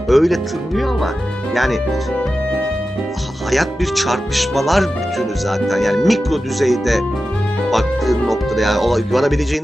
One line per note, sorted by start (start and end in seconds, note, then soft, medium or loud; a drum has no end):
0.07 0.46 F2 medium
0.07 kick medium
0.30 0.45 G#3 medium
0.30 0.46 C4 medium
0.30 0.46 F4 medium
0.30 0.46 G#4 medium
0.30 snare soft
0.42 snare soft
0.51 0.66 G#3 medium
0.51 0.66 C4 medium
0.51 0.66 F4 medium
0.51 0.67 G#4 medium
0.51 snare soft
0.71 0.99 C2 loud
0.71 1.00 G4 medium
0.71 1.01 G4 loud
0.71 kick medium
0.97 1.12 G3 medium
0.97 1.12 C4 medium
0.97 1.13 D#4 medium
0.97 1.13 G4 medium
0.97 1.21 G#4 medium
0.97 snare soft
1.07 snare soft
1.16 1.44 G2 medium
1.16 1.45 B4 loud
1.16 1.46 B4 medium
1.16 snare soft
1.30 snare soft
1.43 1.58 G3 medium
1.43 1.57 C4 medium
1.43 1.58 D#4 medium
1.43 1.59 G4 medium
1.43 1.66 C5 medium
1.43 snare soft
1.62 2.00 C2 medium
1.62 1.89 D5 medium
1.62 kick medium
1.86 2.00 G3 medium
1.86 2.01 C4 medium
1.86 2.01 D#4 medium
1.86 2.01 G4 medium
1.86 2.06 C5 medium
1.86 2.07 C5 medium
1.86 snare soft
1.98 snare soft
2.06 2.20 G3 medium
2.06 2.21 C4 medium
2.06 2.21 D#4 medium
2.06 2.21 G4 medium
2.06 2.29 B4 loud
2.06 2.28 B4 medium
2.25 2.53 C2 loud
2.25 2.97 D#5 medium
2.25 2.97 D#5 loud
2.25 kick medium
2.50 2.66 G3 medium
2.50 2.66 C4 medium
2.50 2.66 D#4 medium
2.50 2.67 G4 medium
2.50 snare soft
2.62 snare soft
2.71 2.99 G2 medium
2.71 snare soft
2.85 snare soft
2.96 3.11 G3 medium
2.96 3.12 C4 medium
2.96 3.12 D#4 medium
2.96 3.12 G4 medium
2.96 snare soft
3.17 3.55 C2 medium
3.17 kick medium
3.30 snare soft
3.40 3.55 G3 medium
3.40 3.55 C4 medium
3.40 3.55 D#4 medium
3.40 3.55 G4 medium
3.40 snare soft
3.52 snare soft
3.60 3.75 G3 medium
3.60 3.75 C4 medium
3.60 3.75 D#4 medium
3.60 3.75 G4 medium
3.60 snare soft
3.80 4.07 F2 loud
3.80 kick medium
3.85 4.10 G4 loud
3.85 4.13 G4 medium
4.05 4.20 G#3 medium
4.05 4.20 C4 medium
4.05 4.21 F4 medium
4.05 4.21 G#4 medium
4.05 4.31 G#4 medium
4.05 snare soft
4.12 4.32 G#4 medium
4.18 snare soft
4.27 4.54 C2 medium
4.27 4.55 B4 loud
4.27 snare soft
4.31 4.55 B4 loud
4.39 snare soft
4.51 4.66 G#3 medium
4.51 4.66 C4 medium
4.51 4.66 F4 medium
4.51 4.67 G#4 medium
4.51 4.73 C5 medium
4.51 snare soft
4.72 5.10 F2 medium
4.72 4.99 D5 medium
4.72 4.97 D5 medium
4.72 kick medium
4.85 snare soft
4.93 5.08 G#3 medium
4.93 5.09 C4 medium
4.93 5.09 F4 medium
4.93 5.10 G#4 medium
4.93 5.16 F5 medium
4.93 snare soft
4.97 5.16 F5 loud
5.06 snare soft
5.15 5.29 G#3 medium
5.15 5.29 C4 medium
5.15 5.30 F4 medium
5.15 5.30 G#4 medium
5.15 5.22 C5 loud
5.15 5.22 C5 medium
5.15 snare soft
5.29 5.36 C5 medium
5.29 5.37 C5 medium
5.35 5.62 G2 loud
5.35 6.48 B4 loud
5.35 6.49 B4 medium
5.35 kick medium
5.59 5.74 G3 medium
5.59 5.74 B3 medium
5.59 5.75 D4 medium
5.59 5.75 G4 medium
5.59 snare soft
5.79 6.07 D2 medium
5.79 snare soft
6.05 6.20 G3 medium
6.05 6.20 B3 medium
6.05 6.20 D4 medium
6.05 6.20 G4 medium
6.25 6.63 G2 medium
6.25 kick medium
6.36 snare soft
6.48 6.62 G3 medium
6.48 6.63 B3 medium
6.48 6.63 D4 medium
6.48 6.64 G4 medium
6.48 snare soft
6.58 snare soft
6.68 6.82 G3 medium
6.68 6.83 B3 medium
6.68 6.83 D4 medium
6.68 6.83 G4 medium
6.68 snare soft
6.87 7.15 C2 loud
6.87 7.12 F4 medium
6.87 kick medium
6.91 7.13 F4 medium
7.11 7.27 G3 medium
7.11 7.27 C4 medium
7.11 7.28 D#4 medium
7.11 7.28 G4 medium
7.11 7.35 G4 medium
7.11 7.36 G4 medium
7.11 snare soft
7.24 snare soft
7.31 7.59 G2 medium
7.31 7.59 G#4 loud
7.31 7.60 G#4 loud
7.31 snare soft
7.46 snare soft
7.57 7.72 G3 medium
7.57 7.72 C4 medium
7.57 7.73 D#4 medium
7.57 7.73 G4 medium
7.57 7.78 B4 medium
7.57 7.80 B4 medium
7.57 snare soft
7.77 8.15 C2 medium
7.77 8.00 C5 medium
7.77 8.03 C5 loud
7.77 kick loud
7.91 snare soft
7.98 8.15 G3 medium
7.98 8.15 C4 medium
7.98 8.15 D#4 medium
7.98 8.16 G4 medium
7.98 8.20 G#4 medium
7.98 8.23 G#4 medium
7.98 snare soft
8.13 snare soft
8.18 8.35 G3 medium
8.18 8.35 C4 medium
8.18 8.35 D#4 medium
8.18 8.40 G4 medium
8.18 8.41 G4 medium
8.18 8.36 G4 medium
8.18 snare soft
8.40 8.68 C2 medium
8.40 9.06 C5 medium
8.40 9.07 C5 loud
8.40 kick medium
8.63 8.79 G3 medium
8.63 8.79 C4 medium
8.63 8.80 D#4 medium
8.63 8.80 G4 medium
8.63 snare soft
8.76 snare soft
8.86 9.13 G2 loud
8.86 snare soft
8.98 snare soft
9.10 9.25 G3 medium
9.10 9.25 C4 medium
9.10 9.25 D#4 medium
9.10 9.26 G4 medium
9.10 snare soft
9.30 9.55 C2 medium
9.30 kick medium
9.41 snare soft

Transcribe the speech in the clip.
Öyle tırnıyor ama yani hayat bir çarpışmalar bütünü zaten. Yani mikro düzeyde baktığın noktada yani varabileceğin